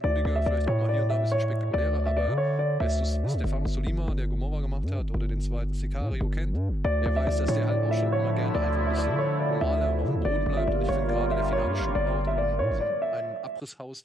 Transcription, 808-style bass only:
X:1
M:4/4
L:1/16
Q:1/4=141
K:Dm
V:1 name="808-style bass" clef=bass
D,,2 D,,2 D,,2 A,,8- A,,2 | D,,4- D,, D,4- D, D,,4 D, D,, | G,,,2 G,,,2 G,,,2 G,,,6- G,,, G,,3/2 G,,,3/2 | G,,,8 B,, G,,, G,,,3 G,,3/2 G,,,3/2 |
D,,2 D,,2 D,,2 A,,8- A,,2 | D,,4- D,, D,4- D, D,,4 D, D,, | G,,,2 G,,,2 G,,,2 G,,,6- G,,, G,,3/2 G,,,3/2 | G,,,6 B,, G,,, z8 |]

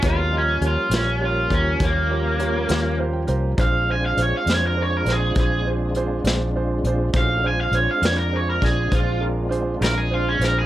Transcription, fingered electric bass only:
X:1
M:12/8
L:1/16
Q:3/8=67
K:Bbmix
V:1 name="Fingered electric bass" clef=bass
E,,4 E,, z B,,,4 E,,2 E,,6 E,,4 C,,2 | B,,,4 B,,, z F,,4 B,,,2 B,,,6 B,,,4 B,,,2 | B,,,4 B,,, z F,,4 B,,,2 B,,,6 B,,,4 B,,,2 |]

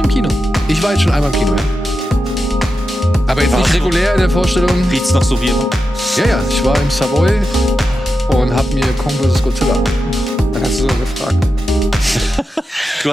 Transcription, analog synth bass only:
X:1
M:4/4
L:1/16
Q:"Swing 16ths" 1/4=116
K:Ab
V:1 name="Analog synth bass" clef=bass
F,,,3 F,,, A,,, z2 F,, z2 F,,,4- F,,, z | F,,,3 F,,, A,,, z2 F,, z2 C,, F,,,3 F,,,2- | F,,,3 F,,, A,,, z2 F,, z2 E,,, z4 z | F,,,3 F,,, A,,, z2 F,, z2 C,, F,,,3 F,,,2- |
F,,,3 F,,, A,,, z2 F,, z2 F,,,4- F,,, z | F,,,3 F,,, A,,, z2 F,, z2 C,, F,,,3 F,,,2 |]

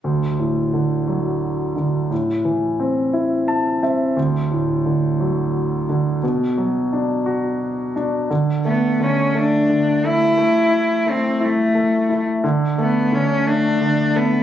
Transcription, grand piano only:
X:1
M:6/8
L:1/8
Q:3/8=58
K:D
V:1 name="Grand piano"
z6 | z4 a e | z6 | z6 |
z6 | z6 | z6 |]
V:2 name="Grand piano" clef=bass
D,, A,, D, F,2 D, | A,, E, =C E2 C | D,, A,, D, F,2 D, | B,, F, D F2 D |
D, A, D, A, D, A, | A, E A, E A, E | D, A, D, A, D, A, |]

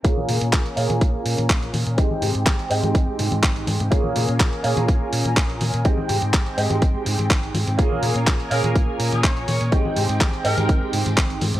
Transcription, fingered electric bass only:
X:1
M:4/4
L:1/16
Q:1/4=124
K:Bbdor
V:1 name="Fingered electric bass" clef=bass
B,,, z B,, B,, B,,, z B,, B,, B,,, z B,, B,, B,,, z B,, B,, | A,,, z A,, A,, A,,, z A,, A,, A,,, z A,, A,, A,,, z A,, A,, | B,,, z B,, B,, B,,, z B,, B,, B,,, z B,, B,, B,,, z B,, B,, | A,,, z A,, A,, A,,, z A,, A,, A,,, z A,, A,, A,,, z A,, A,, |
B,,, z B,, B,, B,,, z B,, B,, B,,, z B,, B,, B,,, z B,, B,, | A,,, z A,, A,, A,,, z A,, A,, A,,, z A,, A,, A,,, z A,, A,, |]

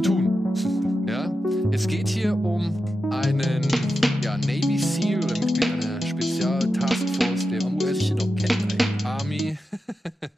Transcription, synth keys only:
X:1
M:4/4
L:1/8
Q:1/4=151
K:C#m
V:1 name="Synth keys" clef=bass
F, A, F, C F,2 F, F | G,, F, G,, G, G,,2 G,, D | C, E, C, G, C,2 C, C | E, G, E, B, E,2 E, E |
F, A, F, C F,2 F, F | G,, F, G,, G, G,,2 G,, D |]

